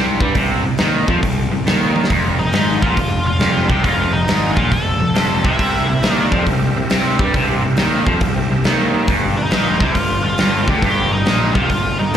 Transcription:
Already playing: C2 C3
0.20 G2 G3, kick
0.35 C2 C3, kick, open hi-hat
0.65 C2 C3
0.78 D#2 D#3, snare, open hi-hat
1.08 F2 F3, kick
1.23 C2 C3, kick, open hi-hat
1.51 C2 C3
1.66 D#2 D#3, snare, open hi-hat
1.96 high tom
2.04 snare
2.10 F1 F2, kick, open hi-hat
2.39 F1 F2 D#4
2.53 G#1 G#2, snare, open hi-hat
2.82 A#1 A#2 F4, kick
2.97 F1 F2, kick, open hi-hat
3.26 F1 F2 F4
3.40 F1 F2, snare, open hi-hat
3.69 C2 C3 G4, kick
3.83 F1 F2 F4, kick, open hi-hat
4.13 F1 F2 D#4
4.28 G#1 G#2, snare, open hi-hat
4.56 A#1 A#2 F4, kick
4.71 F1 F2 A4, kick, open hi-hat
5.00 F1 F2
5.14 F1 F2, snare, open hi-hat
5.43 C2 C3 E4, kick
5.59 C2 C3 C4 G4 A#4 E5, kick, open hi-hat
5.89 C2 C3
6.03 D#2 D#3, snare, open hi-hat
6.13 D4
6.32 F2 F3, kick
6.46 C2 C3, kick, open hi-hat
6.77 C2 C3
6.90 C2 C3, snare, open hi-hat
7.19 G2 G3, kick
7.34 C2 C3, kick, open hi-hat
7.64 C2 C3
7.77 D#2 D#3, snare, open hi-hat
8.06 F2 F3, kick
8.21 C2 C3, kick, open hi-hat
8.51 C2 C3
8.64 D#2 D#3, snare, open hi-hat
9.08 G1 G2 F4 G4 B4 D5, kick, open hi-hat
9.37 G1 G2 D#4
9.50 A#1 A#2, snare, open hi-hat
9.80 C2 C3 F4, kick
9.95 G1 G2, kick, open hi-hat
10.24 G1 G2 F4
10.38 G1 G2, snare, open hi-hat
10.68 D2 D3 G4, kick
10.82 G1 G2 G4, kick, open hi-hat
11.12 G1 G2 D#4
11.26 A#1 A#2, snare, open hi-hat
11.55 C2 C3 F4, kick
11.69 G1 G2, kick, open hi-hat
11.99 G1 G2 D#4

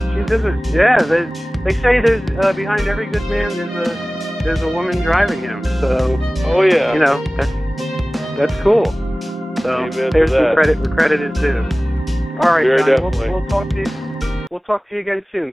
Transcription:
Already playing: B1 F3 G#3 C4 D#4 F4 G4 C5 F5
0.26 C2 D#3 A#3 C4 D4 G4 A#5, kick, closed hi-hat, sleigh bells
0.64 A#1, closed hi-hat, sleigh bells
0.99 snare, clap, closed hi-hat, sleigh bells
1.35 closed hi-hat, sleigh bells
1.54 A#1, kick
1.70 G1, kick, closed hi-hat, sleigh bells
2.05 D#3 A#3 C4 D4 G4, kick, closed hi-hat, sleigh bells
2.28 kick
2.42 snare, clap, closed hi-hat, sleigh bells
2.78 F1 D#4 G4 A#4, closed hi-hat, sleigh bells
3.12 F1 F3 G#3 C4 D#4 F4 G4 C5 F5, kick, closed hi-hat, sleigh bells
3.50 closed hi-hat, sleigh bells
3.70 D#5
3.85 snare, clap, closed hi-hat, sleigh bells
4.20 closed hi-hat, sleigh bells
4.40 G1, kick
4.56 kick, closed hi-hat, sleigh bells
4.90 G#1 F3 G#3 C4 D#4 G4 F5, kick, closed hi-hat, sleigh bells
5.13 kick
5.28 snare, clap, closed hi-hat, sleigh bells
5.63 B1 F4 G#4 C5, open hi-hat, sleigh bells
5.98 C2 D#3 A#3 C4 D4 G4 A#5, kick, closed hi-hat, sleigh bells
6.20 D#5
6.35 A#1 D5, closed hi-hat, sleigh bells
6.70 C5, snare, clap, closed hi-hat, sleigh bells
7.06 A#4, closed hi-hat, sleigh bells
7.26 A#1, kick
7.42 G1, kick, closed hi-hat, sleigh bells
7.76 D3 D#3 A#3 C4 G4 C5, closed hi-hat, sleigh bells
7.99 kick
8.14 D#5, snare, clap, closed hi-hat, sleigh bells
8.49 F1 D#4 G4 A#4, kick, closed hi-hat, sleigh bells
8.83 F1 F3 G#3 C4 D#4 F4 G4 F5, kick, closed hi-hat, sleigh bells
9.21 closed hi-hat, sleigh bells
9.56 snare, clap, closed hi-hat, sleigh bells
9.92 closed hi-hat, sleigh bells
10.12 G1, kick
10.27 kick, closed hi-hat, sleigh bells
10.62 G#1 F3 G#3 C4 D#4, kick, closed hi-hat, sleigh bells
10.66 G4
10.85 kick
10.99 snare, clap, closed hi-hat, sleigh bells
11.35 B1 D#4 G4 C5, closed hi-hat, sleigh bells
11.69 C2 D#3 A#3 C4 D4 G4 A#5, kick, closed hi-hat, sleigh bells
12.07 A#1, closed hi-hat, sleigh bells
12.42 snare, clap, closed hi-hat, sleigh bells
12.78 closed hi-hat, sleigh bells
12.97 A#1, kick
13.13 G1, kick, closed hi-hat, sleigh bells
13.47 D#3 A#3 C4 D4, kick, closed hi-hat, sleigh bells
13.51 G4
13.71 kick
13.85 snare, clap, closed hi-hat, sleigh bells
14.21 F1 D#4 G4 A#4, closed hi-hat, sleigh bells

